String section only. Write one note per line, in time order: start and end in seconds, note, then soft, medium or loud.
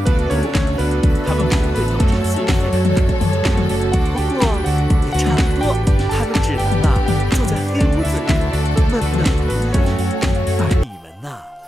0.00 1.96 D4 medium
0.07 1.98 D3 medium
0.07 5.83 F#4 medium
0.07 5.83 A4 loud
2.00 3.92 F#3 medium
2.00 3.92 C#5 loud
3.94 5.85 D3 medium
3.94 5.85 D4 medium
5.87 7.79 B3 medium
5.87 9.70 D4 medium
5.87 7.79 G4 loud
7.80 9.72 D3 medium
7.80 10.84 F#4 medium
7.80 9.72 A4 loud
9.74 10.84 F#3 medium
9.74 10.84 A4 medium
9.74 10.84 C#5 medium